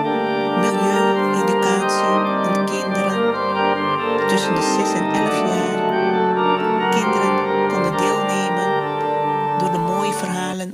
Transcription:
<<
  \new Staff \with { instrumentName = "Pipe organ" } { \time 3/4 \key g \minor \tempo 4 = 69 <bes d' g'>8. a'16 bes'16 c''16 bes'8 <g' c'' ees''>8 d''8 | c''16 d''16 bes'16 c''16 <d' g' bes'>16 c''16 a'16 bes'16 <c' ees' a'>4 | <a d' fis'>8. g'16 a'16 bes'16 a'16 bes'16 <g' c''>8 bes'16 c''16 | <d' g' bes'>4 <d' a'>4. r8 | }
  \new Staff \with { instrumentName = "Pipe organ" } { \clef bass \time 3/4 \key g \minor << { g,16 g16 bes16 g8 d16 bes16 g16 g,16 ees'16 c'16 g16 | g,16 g16 bes16 g8 d16 bes16 g16 g,16 c'16 a16 ees16 | fis,16 d'16 a16 fis8 d'16 a16 fis16 g,16 d'16 g16 d16 | d,16 d'16 g16 d8 d'16 g16 d16 d,16 d'16 fis16 d16 | } \\ { g,,2 g,,4 | g,,2 g,,4 | fis,,2 g,,4 | d,,2 d,,4 | } >> }
>>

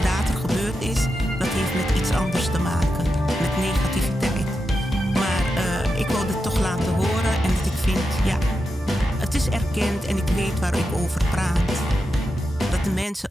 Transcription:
<<
  \new Staff \with { instrumentName = "Tonewheel organ" } { \time 4/4 \key a \minor \tempo 4 = 129 r2 f''4 d''8 c''8 | a'8 d''8 a'8 d'2~ d'8~ | d'8 r4. g''4 d''8 c''8 | a'8 d''8 a'8 a2~ a8 |
\key d \minor r1 | r1 | r1 | }
  \new Staff \with { instrumentName = "Tonewheel organ" } { \time 4/4 \key a \minor \tuplet 3/2 { <bes ees' fis' bes'>8 <a d' f' a'>4~ } <a d' f' a'>2. | <b d' g' b'>1 | <c' e' g' c''>2.~ <c' e' g' c''>8 <c' e' a' c''>8~ | <c' e' a' c''>1 |
\key d \minor <d' f' a' d''>1~ | <d' f' a' d''>1 | <d' f' a'>1 | }
  \new Staff \with { instrumentName = "Distorted electric guitar" } { \clef bass \time 4/4 \key a \minor <d, a, d>8 <d, a,>8 <d, a,>8 <d, a,>8 <d, a,>8 <d, a,>8 <d, a, d>8 <d, a, d>8 | <g, d g>8 <g, d>8 <g, d>8 <g, d>8 <g, d>8 <g, d>8 <g, d g>8 <g, d g>8 | <c g c'>8 <c g>8 <c g>8 <c g>8 <c g>8 <c g>8 <c g c'>8 <a, e a>8 | <a, e>8 <a, e>8 <a, e>8 <a, e>8 <a, e>8 <a, e>8 <a, e a>8 <a, e a>8 |
\key d \minor d,16 d,16 d,16 f,16 d,8 g,16 d,16 a,16 d,16 d,8 g,16 d,16 d,8 | d,16 d,16 d,16 d,8 r16 d,16 d,16 a,8 d,8 f,16 d,16 d,8 | d,16 d,16 d,16 f,16 d,8 g,16 d,16 a,16 d,16 d,8 g,16 d,16 d,8 | }
  \new Staff \with { instrumentName = "Overdriven electric guitar" } { \clef bass \time 4/4 \key a \minor <d, a, d>8 <d, a,>8 <d, a,>8 <d, a,>8 <d, a,>8 <d, a,>8 <d, a, d>8 <d, a, d>8 | <g, d g>8 <g, d>8 <g, d>8 <g, d>8 <g, d>8 <g, d>8 <g, d g>8 <g, d g>8 | <c g c'>8 <c g>8 <c g>8 <c g>8 <c g>8 <c g>8 <c g c'>8 <a, e a>8 | <a, e>8 <a, e>8 <a, e>8 <a, e>8 <a, e>8 <a, e>8 <a, e a>8 <a, e a>8 |
\key d \minor d,16 d,16 d,16 f,16 d,8 g,16 d,16 a,16 d,16 d,8 g,16 d,16 d,8 | d,16 d,16 d,16 d,8 r16 d,16 d,16 a,8 d,8 f,16 d,16 d,8 | d,16 d,16 d,16 f,16 d,8 g,16 d,16 a,16 d,16 d,8 g,16 d,16 d,8 | }
  \new Staff \with { instrumentName = "Picked electric bass" } { \clef bass \time 4/4 \key a \minor d,,8 r8 a,,8 r16 c,8 r16 a,,8 r16 f,,8. | g,,8 r8 d,8 r16 e,,8 r16 d,8 r16 b,,8. | c,8 r8 g,,8 r16 a,,8 r16 g,,8 r16 e,16 a,,8~ | a,,4 e,,8 r16 g,,8 r16 e,,8 e,,8 d,,8 |
\key d \minor d,,16 d,,16 d,,16 f,,16 d,,8 g,,16 d,,16 a,,16 d,,16 d,,8 g,,16 d,,16 d,,8 | d,,16 d,,16 d,,16 d,,8 r16 d,,16 d,,16 a,,8 d,,8 f,,16 d,,16 d,,8 | d,,16 d,,16 d,,16 f,,16 d,,8 g,,16 d,,16 a,,16 d,,16 d,,8 g,,16 d,,16 d,,8 | }
  \new DrumStaff \with { instrumentName = "Drums" } \drummode { \time 4/4 <hho bd>8 <hho bd>8 <hho sn>8 hho8 <hho bd>8 <hho bd>8 <hho sn>8 hho8 | <hho bd>8 <hho bd>8 <hho sn>8 hho8 <hho bd>8 <hho bd>8 <hho sn>8 hho8 | <hho bd>8 <hho bd sn>8 <hho sn>8 hho8 <hho bd>8 <hho bd>8 <hho sn>8 <hho bd>8 | hho8 <hho bd sn>8 <hho sn>8 hho8 <bd sn>8 sn16 toml16 sn8 tomfh16 tomfh16 |
<cymc bd>8 hho16 bd16 <hho sn>8 <hho bd>8 <hho bd>8 hho8 <hho sn>16 bd16 hho8 | <hho bd>8 hho8 <hho sn>8 hho8 <hho bd>8 hho8 <hho sn>8 hho8 | <hho bd>8 hho16 bd16 <hho sn>8 <hho bd>8 <hho bd>8 hho8 <hho sn>16 bd16 hho8 | }
>>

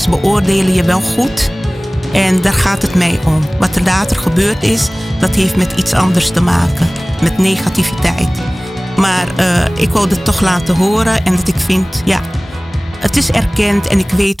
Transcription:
<<
  \new Staff \with { instrumentName = "Lead electric guitar" } { \time 4/4 \key a \major \tempo 4 = 152 fis''8 e''8 cis''8 cis''2~ cis''8~ | cis''8 r4 a'8 b'8 cis''8 b'4 | r2. d''8 e''8~ | e''8 e''4 cis''2 r8 |
r8 e''4 e''8 fis''4 a''8 b''8 | fis''2. r4 | r4 b'8 cis''8 e''4 gis''8 r8 | r1 |
r1 | }
  \new Staff \with { instrumentName = "Tine electric piano" } { \time 4/4 \key a \major a'1 | gis'1 | fis'8 cis''8 b'4 cis''8 b'4 r8 | a'2. a'4~ |
a'1 | fis'4 b'8 a'2~ a'8 | gis'2.~ gis'8 r8 | r1 |
r1 | }
  \new Staff \with { instrumentName = "Overdriven electric guitar" } { \time 4/4 \key a \major <a, e a cis' e'>4 <a, e a cis' e'>8 <a, e a cis' e'>8 <a, e a cis' e'>4 <a, e a cis' e'>8 <a, e a cis' e'>8 | <b, fis b d' fis'>4 <b, fis b d' fis'>8 <b, fis b d' fis'>8 <b, fis b d' fis'>4 <b, fis b d' fis'>8 <b, fis b d' fis'>8 | <b, fis b d' fis'>4 <b, fis b d' fis'>8 <b, fis b d' fis'>8 <b, fis b d' fis'>4 <b, fis b d' fis'>8 <b, fis b d' fis'>8 | <a, e a cis' e'>4 <a, e a cis' e'>8 <a, e a cis' e'>8 <a, e a cis' e'>4 <a, e a cis' e'>8 <a, e a cis' e'>8 |
<a, e a cis' e'>4 <a, e a cis' e'>8 <a, e a cis' e'>8 <a, e a cis' e'>4 <a, e a cis' e'>8 <a, e a cis' e'>8 | <b, fis b d' fis'>4 <b, fis b d' fis'>8 <b, fis b d' fis'>8 <b, fis b d' fis'>4 <b, fis b d' fis'>8 <b, fis b d' fis'>8 | <e b e' gis'>4 <e b e' gis'>8 <e b e' gis'>8 <e b e' gis'>4 <e b e' gis'>8 <e b e' gis'>8 | <e gis b e'>8 <gis b e'>8 <e gis b e'>4. <gis b e'>8 <e gis b e'>8 <gis b e'>8 |
<e gis b e'>8 <gis b e'>8 <e gis b e'>4. <gis b e'>8 <e gis b e'>8 <gis b e'>8 | }
  \new Staff \with { instrumentName = "Clean electric guitar" } { \time 4/4 \key a \major r1 | r1 | r1 | <a, e a cis' a'>4 <a, e a cis' a'>8 <a, e a cis' a'>8 <a, e a cis' a'>4 <a, e a cis' a'>8 <a, e a cis' a'>8 |
<a, e a cis' a'>4 <a, e a cis' a'>8 <a, e a cis' a'>8 <a, e a cis' a'>4 <a, e a cis' a'>8 <a, e a cis' a'>8 | <b, fis b d' fis'>4 <b, fis b d' fis'>8 <b, fis b d' fis'>8 <b, fis b d' fis'>4 <b, fis b d' fis'>8 <b, fis b d' fis'>8 | <e, b, e gis b fis'>4 <e, b, e gis b fis'>8 <e, b, e gis b fis'>8 <e, b, e gis b fis'>4 <e, b, e gis b fis'>8 <e, b, e gis b fis'>8 | r8 <e gis b fis'>8 r8 <e gis b fis'>8 r8 <e gis b fis'>8 r8 <e gis b fis'>8 |
r8 <e gis b fis'>8 r8 <e gis b fis'>8 r8 <e gis b fis'>8 r8 <e gis b fis'>8 | }
  \new Staff \with { instrumentName = "Picked electric bass" } { \clef bass \time 4/4 \key a \major fis,,2 a,8 a,4 a,,16 a,,16 | b,,2 b,,8 b,,4~ b,,16 b,,16 | gis,,2 b,8 b,8 fis,,8 gis,,8 | a,,2 a,,8 a,,4~ a,,16 a,,16 |
fis,,2 a,8 a,4 a,,16 a,,16 | b,,2 b,,8 b,,4~ b,,16 b,,16 | e,2 e8 e8 fis,8 e,8 | e,4 e,4 e,4 e,16 r16 e,8 |
e,8 r8 e,4 e,4 b,,8 r8 | }
  \new DrumStaff \with { instrumentName = "Drums" } \drummode { \time 4/4 <hh bd>16 hh16 hh16 bd16 <hh sn>8 hh16 <hh bd>16 hh16 sn16 hh16 hh16 <hh sn>8 hh8 | <hh bd>8 hh16 <hh bd>16 <hh sn>16 bd16 hh16 hh16 hh16 <hh sn>16 hh16 hh16 <hh sn>8 hh16 hh16 | <hh bd>16 hh16 hh16 bd16 <hh sn>8 hh16 <hh bd>16 hh8 hh16 hh16 hh8 hh8 | <cymc bd>8 hh16 <hh bd>16 <hh sn>16 bd16 hh16 hh16 hh16 <hh sn>16 hh16 hh16 <hh sn>8 hh16 hh16 |
<hh bd>16 hh16 hh16 bd16 <hh sn>8 hh16 <hh bd>16 hh8 hh16 hh16 <hh sn>8 hh8 | <hh bd>8 hh16 <hh bd>16 <hh sn>16 bd16 hh16 hh16 hh16 hh16 hh16 hh16 <hh sn>8 hh16 hh16 | <hh bd>16 hh16 hh16 bd16 <hh sn>8 hh16 <hh bd>16 hh8 hh16 hh16 <hh sn>8 <hh tomfh>8 | <hh bd>8 hh16 hh16 <hh bd sn>8 hh8 <hh bd>8 hh16 hh16 <hh bd sn>8 hh8 |
<hh bd>8 hh8 <hh bd sn>8 hh8 <hh bd>8 hh8 <hh bd sn>8 <hh tomfh>16 hh16 | }
>>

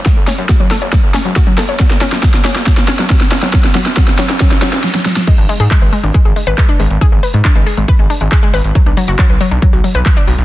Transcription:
<<
  \new Staff \with { instrumentName = "Synth arpeggio sound" } { \clef bass \time 4/4 \key b \dorian \tempo 4 = 138 fis16 r16 cis'16 fis16 fis'16 fis16 a'16 cis''16 fis16 r16 cis'16 fis16 fis'16 fis16 a'16 cis''16 | fis16 r16 cis'16 fis16 fis16 r16 cis'16 fis16 fis16 r16 cis'16 fis16 fis16 r16 cis'16 fis16 | fis16 r16 fis16 r16 fis16 r16 fis16 r16 fis16 r16 fis16 r4 r16 | gis16 d'16 gis16 gis'16 gis16 b'16 gis16 d'16 gis16 gis'16 gis16 b'16 gis16 d'16 gis16 r16 |
gis'16 gis16 b'16 gis16 d'16 gis16 gis'16 gis16 b'16 gis16 d'16 gis16 gis'16 gis16 b'16 r16 | fis16 d'16 fis16 fis'16 fis16 b'16 fis16 d'16 fis16 fis'16 fis16 b'16 fis16 d'16 fis16 r16 | }
  \new Staff \with { instrumentName = "Analog synth bass" } { \clef bass \time 4/4 \key b \dorian r16 fis,,16 r16 fis,16 r16 fis,,16 r16 fis,,16 r16 fis,,16 r16 fis,,16 r8 fis,,16 fis,,16 | r16 fis,,16 r16 fis,16 r16 fis,,16 r16 fis,,16 r16 fis,,16 r16 fis,,16 r8 fis,,16 fis,,16 | r16 fis,,16 r16 fis,16 r16 fis,,16 r16 fis,,16 r16 fis,,16 r16 fis,,16 r4 | r16 gis,,16 r16 gis,16 r16 gis,,16 r16 gis,,16 r16 gis,,16 r16 gis,,16 r8 gis,,16 gis,,16 |
r16 gis,,16 r16 gis,16 r16 gis,,16 r16 gis,,16 r16 gis,,16 r16 gis,,16 r8 gis,,16 gis,,16 | r16 b,,16 r16 fis,,16 r16 b,,16 r16 b,,16 r16 b,,16 r16 b,,16 r8 b,,16 b,,16 | }
  \new DrumStaff \with { instrumentName = "Drums" } \drummode { \time 4/4 <hh bd sn>8 <hho sn>16 hh16 <hh bd sn>16 hh16 <hho sn>16 hh16 <hh bd sn>8 <hho sn>16 hh16 <hh bd sn>16 hh16 <hho sn>16 hh16 | <hh bd sn>16 sn16 <hho sn>16 <hh sn>16 <hh bd sn>16 <hh sn>16 <hho sn>16 <hh sn>16 <hh bd sn>16 sn16 <hho sn>16 <hh sn>16 <hh bd sn>16 <hh sn>16 <hho sn>16 <hh sn>16 | <hh bd sn>16 <hh sn>16 <hho sn>16 <hh sn>16 <hh bd sn>16 <hh sn>16 <hho sn>16 <hh sn>16 <hh bd sn>16 sn16 <hho sn>16 <hh sn>16 sn16 sn16 sn16 sn16 | <cymc hh bd>8 hho16 hh16 <hc hh bd>8 hho16 hh16 <hh bd>8 hho16 hh16 <hc hh bd>16 hh16 hho16 hh16 |
<hh bd>8 hho16 hh16 <hc hh bd>8 hho16 hh16 <hh bd>8 hho16 hh16 <hc hh bd>16 hh16 hho16 hh16 | <hh bd>8 hho16 hh16 <hc hh bd>8 hho16 hh16 <hh bd>8 hho16 hh16 <hc hh bd>16 hh16 hho16 hh16 | }
>>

